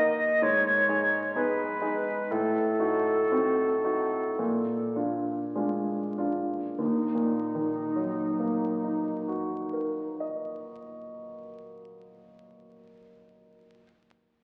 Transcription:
0.00 0.44 D#2 soft
0.00 0.44 A#3 soft
0.00 0.43 D#4 soft
0.00 0.43 A#4 soft
0.00 0.44 D#5 medium
0.42 0.86 G#2 soft
0.42 1.35 C#5 medium
0.89 1.31 D#4 soft
0.89 1.31 G#4 soft
1.35 1.78 B3 soft
1.35 1.79 D#4 soft
1.35 1.79 G#4 soft
1.35 2.33 B4 medium
1.82 2.26 D#4 soft
1.82 2.26 G#4 soft
2.31 2.78 A2 soft
2.31 4.97 A4 medium
2.80 3.27 D#4 soft
2.80 3.27 F#4 soft
3.32 3.81 C4 soft
3.32 3.81 D#4 soft
3.32 3.81 F#4 soft
3.84 4.35 D#4 soft
3.84 4.35 F#4 soft
4.39 4.94 A#2 soft
4.96 5.51 D4 soft
4.96 5.52 F4 soft
5.55 6.14 G#3 soft
5.55 6.14 D4 soft
5.55 6.14 F4 soft
6.18 6.76 D4 soft
6.18 6.76 F4 soft
6.78 10.16 D#2 soft
6.78 10.16 D#4 soft
7.15 10.53 A#2 soft
7.55 10.92 D#3 soft
7.96 11.34 F#3 soft
8.39 11.77 A#3 soft
8.84 12.22 D#4 soft
9.28 12.66 F#4 soft
9.73 13.00 A#4 soft
10.20 13.00 D#5 soft

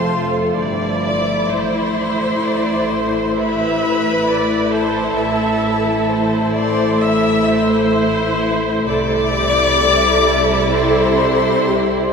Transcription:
0.00 0.54 F1 medium
0.00 0.55 F2 medium
0.00 1.49 F3 medium
0.00 1.49 A3 medium
0.00 0.58 F4 medium
0.00 0.11 A4 medium
0.00 0.58 C5 medium
0.00 0.58 C6 loud
0.12 0.58 A4 medium
0.57 1.51 G1 medium
0.57 1.50 G2 medium
0.57 3.35 E4 medium
0.57 1.52 D5 medium
1.06 1.49 D5 medium
1.06 1.55 D6 medium
1.51 5.17 A1 medium
1.51 5.17 A2 medium
1.51 5.01 A3 medium
1.51 5.01 E4 medium
1.51 2.44 C5 medium
1.51 3.38 C5 medium
1.51 3.39 C6 medium
2.46 2.92 D5 medium
2.91 3.37 C5 medium
3.36 6.97 E4 medium
3.36 4.74 B4 medium
3.36 4.28 E5 medium
3.36 4.73 B5 loud
4.27 4.72 D5 medium
4.72 6.52 A4 medium
4.72 5.17 C5 medium
4.72 6.52 A5 medium
5.16 8.84 A1 medium
5.16 8.84 A2 medium
5.16 8.84 A3 medium
5.16 8.84 E4 medium
5.16 6.08 E5 medium
6.08 6.55 C5 medium
6.54 7.03 C5 medium
6.54 7.01 D5 medium
6.54 7.02 C6 loud
7.00 7.92 E4 medium
7.00 7.48 E5 medium
7.00 7.95 E5 medium
7.00 7.94 E6 loud
7.47 8.87 C5 loud
7.93 8.84 E4 medium
8.85 12.12 C2 medium
8.85 12.12 C3 medium
8.85 12.12 G3 medium
8.85 12.12 E4 medium
8.85 9.33 A4 medium
8.85 10.70 D5 loud
8.85 10.76 D6 loud
9.33 9.80 G4 medium
9.80 11.68 A4 medium
10.74 12.12 C5 medium
10.74 12.12 C6 medium
11.69 12.12 G4 medium

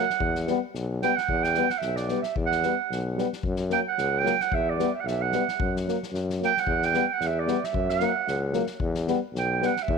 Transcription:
0.00 0.36 F#5 loud
0.10 snare soft
0.20 0.50 E2 medium
0.20 kick medium
0.35 snare soft
0.47 0.58 G3 medium
0.47 0.60 B3 medium
0.47 snare soft
0.74 1.04 B1 medium
0.74 snare soft
1.02 1.13 G3 medium
1.02 1.13 B3 medium
1.02 1.17 G5 loud
1.02 snare soft
1.16 1.44 F#5 loud
1.16 snare soft
1.29 1.59 E2 loud
1.29 kick medium
1.43 1.71 G5 medium
1.43 snare soft
1.54 1.66 G3 medium
1.54 1.68 B3 medium
1.54 snare soft
1.70 1.80 F#5 medium
1.70 snare soft
1.78 1.98 E5 medium
1.78 snare soft
1.83 2.13 B1 medium
1.96 2.21 D5 medium
1.96 snare soft
2.08 2.21 G3 medium
2.08 2.20 B3 medium
2.08 snare soft
2.22 2.35 E5 medium
2.22 snare soft
2.36 2.66 E2 medium
2.36 kick medium
2.46 2.99 F#5 medium
2.52 snare soft
2.63 2.74 G3 medium
2.63 2.75 B3 medium
2.63 snare soft
2.91 3.21 B1 medium
2.91 snare soft
3.16 3.27 G3 medium
3.16 3.29 B3 medium
3.16 snare soft
3.33 snare soft
3.43 3.74 F#2 medium
3.43 kick medium
3.56 snare soft
3.70 3.82 F#3 medium
3.70 3.81 A#3 medium
3.70 3.79 G5 loud
3.70 snare soft
3.88 4.19 F#5 medium
3.98 4.28 C#2 loud
3.98 snare soft
4.18 4.43 G5 medium
4.23 4.35 F#3 medium
4.23 4.35 A#3 medium
4.23 snare soft
4.40 4.56 F#5 medium
4.40 snare soft
4.52 4.82 E2 medium
4.52 4.71 E5 medium
4.52 kick medium
4.70 4.94 D5 medium
4.78 4.89 G3 medium
4.78 4.90 B3 medium
4.78 snare soft
4.95 5.02 E5 medium
5.00 5.08 F#5 medium
5.05 5.35 B1 medium
5.05 5.23 E5 medium
5.05 snare soft
5.22 5.75 F#5 medium
5.32 5.43 G3 medium
5.32 5.44 B3 medium
5.32 snare soft
5.48 snare soft
5.60 5.89 F#2 medium
5.60 kick medium
5.76 snare soft
5.87 5.98 F#3 medium
5.87 5.98 A#3 medium
5.87 snare soft
6.03 snare soft
6.12 6.42 F#2 medium
6.12 snare soft
6.30 snare soft
6.40 6.51 F#3 medium
6.40 6.52 A#3 medium
6.40 snare soft
6.45 6.61 G5 loud
6.57 6.85 F#5 medium
6.57 snare soft
6.67 6.97 E2 medium
6.67 kick medium
6.82 7.06 G5 loud
6.82 snare soft
6.93 7.04 G3 medium
6.93 7.05 B3 medium
6.93 snare soft
7.06 7.14 G5 medium
7.13 7.29 F#5 medium
7.20 7.50 E2 medium
7.20 snare soft
7.27 7.41 E5 medium
7.39 7.66 D5 medium
7.47 7.58 G3 medium
7.47 7.58 B3 medium
7.47 snare soft
7.64 7.92 E5 medium
7.64 snare soft
7.74 8.03 F#2 medium
7.74 kick medium
7.89 8.43 F#5 medium
7.89 snare soft
8.00 8.11 F#3 medium
8.00 8.12 A#3 medium
8.00 snare soft
8.28 8.58 C#2 loud
8.28 snare soft
8.53 8.64 F#3 medium
8.53 8.65 A#3 medium
8.53 snare soft
8.67 snare soft
8.80 9.11 E2 loud
8.80 kick medium
8.95 snare soft
9.07 9.19 G3 medium
9.07 9.19 B3 medium
9.07 snare soft
9.34 9.64 B1 loud
9.34 snare soft
9.39 9.67 G5 medium
9.61 9.72 G3 medium
9.61 9.72 B3 medium
9.61 snare soft
9.65 9.84 F#5 medium
9.76 snare soft
9.82 9.98 E5 medium
9.88 9.98 E2 loud
9.88 kick medium

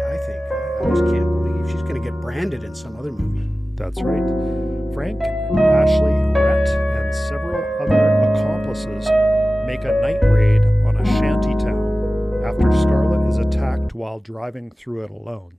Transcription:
0.00 0.79 C#2 medium
0.00 0.84 G#3 soft
0.00 0.81 A#3 soft
0.00 0.86 C#4 soft
0.00 0.86 D#4 soft
0.00 0.51 C5 medium
0.00 0.43 C#5 medium
0.00 0.85 D#5 medium
0.51 0.86 C5 medium
0.80 3.14 D#2 medium
0.80 3.17 F#3 soft
0.80 3.18 A#3 soft
0.85 3.20 C#4 soft
0.85 3.15 A#4 medium
0.90 3.22 F4 soft
3.19 5.49 G#1 medium
3.97 5.52 F#3 soft
3.97 5.54 B3 soft
4.04 5.55 C4 soft
4.04 5.57 E4 soft
5.20 5.53 E5 medium
5.50 10.21 F3 soft
5.50 7.86 G#3 soft
5.54 7.48 C#2 medium
5.54 6.38 D#5 medium
5.61 10.27 D#4 soft
6.35 7.56 C#5 medium
7.52 7.90 C5 medium
7.52 muted upright bass stroke soft
7.87 10.19 G#1 medium
7.87 10.23 G#3 soft
7.87 10.24 A#3 soft
7.87 10.24 C#4 soft
7.87 9.03 D#5 medium
9.06 9.89 D#5 medium
9.88 10.21 C#5 medium
10.22 12.54 G#1 medium
10.22 12.30 B4 medium
10.99 12.56 F#3 soft
11.04 12.58 G#3 soft
11.04 12.59 B3 soft
11.11 12.61 D#4 soft
11.42 11.98 F#4 soft
11.71 12.22 G#4 soft
12.02 12.37 A#4 soft
12.32 12.72 B4 soft
12.58 13.89 C#2 medium
12.58 13.89 F3 soft
12.58 13.89 G#3 soft
12.58 13.89 B3 soft
12.63 13.89 D#4 medium

